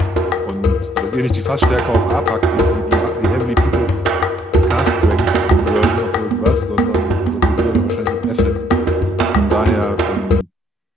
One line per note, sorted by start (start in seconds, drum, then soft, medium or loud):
0.00 djembe slap medium
0.00 djembe bass medium
0.16 cowbell soft
0.16 djembe tone medium
0.32 bombo rim medium
0.32 cowbell soft
0.49 bombo rim soft
0.49 djembe slap medium
0.64 bombo low medium
0.64 cowbell medium
0.64 djembe bass medium
0.82 djembe tone medium
0.96 bombo rim medium
0.96 cowbell soft
0.96 djembe slap medium
1.13 cowbell soft
1.30 djembe slap soft
1.30 djembe tone medium
1.30 djembe bass medium
1.46 bombo rim soft
1.46 cowbell soft
1.46 djembe slap medium
1.62 bombo rim medium
1.62 bombo low medium
1.62 djembe tone medium
1.78 bombo rim soft
1.78 cowbell soft
1.78 djembe slap medium
1.78 djembe tone medium
1.95 djembe slap medium
1.95 djembe tone medium
1.95 djembe bass medium
2.10 cowbell soft
2.10 djembe tone medium
2.26 bombo rim medium
2.26 cowbell soft
2.26 djembe tone medium
2.43 bombo rim soft
2.43 djembe slap medium
2.43 djembe tone loud
2.59 bombo low medium
2.59 cowbell medium
2.59 djembe tone medium
2.59 djembe bass medium
2.75 bombo rim soft
2.75 djembe tone medium
2.91 bombo rim medium
2.91 cowbell soft
2.91 djembe slap medium
2.91 djembe tone medium
3.07 cowbell soft
3.24 bombo rim soft
3.24 djembe tone medium
3.24 djembe bass medium
3.40 bombo rim soft
3.40 cowbell soft
3.40 djembe slap medium
3.57 bombo rim medium
3.57 bombo low medium
3.57 djembe tone loud
3.73 cowbell soft
3.73 djembe tone medium
3.89 bombo rim soft
3.89 djembe slap medium
3.89 djembe bass medium
4.05 cowbell soft
4.05 djembe slap medium
4.22 bombo rim medium
4.22 cowbell soft
4.22 djembe tone medium
4.38 djembe slap medium
4.54 bombo low medium
4.54 cowbell medium
4.54 djembe bass medium
4.54 low conga medium
4.54 djembe bass medium
4.63 djembe tone medium
4.70 bombo rim soft
4.70 djembe slap medium
4.70 djembe tone medium
4.79 djembe slap medium
4.86 bombo rim medium
4.86 cowbell soft
4.86 djembe slap medium
4.86 high conga medium
5.01 cowbell soft
5.01 djembe bass loud
5.11 djembe tone medium
5.19 djembe slap medium
5.19 djembe slap soft
5.19 djembe tone medium
5.19 djembe bass medium
5.27 djembe slap medium
5.34 bombo rim soft
5.34 cowbell soft
5.34 djembe slap medium
5.34 high conga medium
5.49 bombo rim medium
5.49 bombo low medium
5.49 djembe bass loud
5.49 low conga medium
5.59 djembe tone medium
5.66 bombo rim soft
5.66 cowbell soft
5.66 djembe slap medium
5.66 djembe slap soft
5.66 djembe tone medium
5.76 djembe slap medium
5.83 djembe slap medium
5.83 high conga medium
5.83 djembe bass medium
5.98 cowbell medium
5.98 high conga soft
6.14 bombo rim medium
6.14 cowbell soft
6.14 djembe tone medium
6.31 bombo rim soft
6.31 djembe slap medium
6.31 high conga medium
6.46 bombo low medium
6.46 cowbell medium
6.46 low conga medium
6.46 djembe bass medium
6.62 bombo rim soft
6.62 djembe tone medium
6.78 bombo rim medium
6.78 cowbell soft
6.78 djembe slap medium
6.78 high conga medium
6.94 cowbell soft
6.94 djembe tone medium
7.10 djembe slap soft
7.10 djembe tone medium
7.10 djembe bass medium
7.26 bombo rim soft
7.26 djembe slap medium
7.26 high conga medium
7.42 bombo rim medium
7.42 bombo low medium
7.42 djembe tone medium
7.42 low conga medium
7.58 bombo rim soft
7.58 cowbell soft
7.58 djembe slap soft
7.58 djembe tone medium
7.75 djembe slap medium
7.75 high conga medium
7.75 djembe bass medium
7.90 cowbell medium
7.90 high conga soft
8.06 bombo rim medium
8.06 cowbell soft
8.06 djembe tone medium
8.23 bombo rim soft
8.23 djembe slap medium
8.23 high conga medium
8.39 bombo low medium
8.39 cowbell medium
8.39 djembe bass medium
8.39 low conga medium
8.55 bombo rim soft
8.55 djembe tone medium
8.70 bombo rim medium
8.70 cowbell soft
8.70 djembe slap medium
8.70 high conga medium
8.70 djembe tone medium
8.87 cowbell soft
8.87 djembe tone medium
9.02 djembe slap soft
9.02 djembe tone medium
9.02 djembe bass medium
9.19 bombo rim soft
9.19 cowbell soft
9.19 djembe slap medium
9.19 high conga medium
9.35 bombo rim medium
9.35 bombo low medium
9.35 low conga medium
9.50 bombo rim soft
9.50 cowbell soft
9.50 djembe slap soft
9.50 djembe tone medium
9.66 djembe slap medium
9.66 djembe tone medium
9.66 high conga medium
9.66 djembe bass medium
9.82 cowbell soft
9.82 high conga soft
9.98 cowbell soft
9.98 djembe slap medium
9.98 djembe tone medium
10.14 bombo rim soft
10.14 djembe slap medium
10.14 high conga medium
10.30 bombo low medium
10.30 cowbell medium
10.30 high conga soft
10.30 djembe bass medium
10.30 low conga medium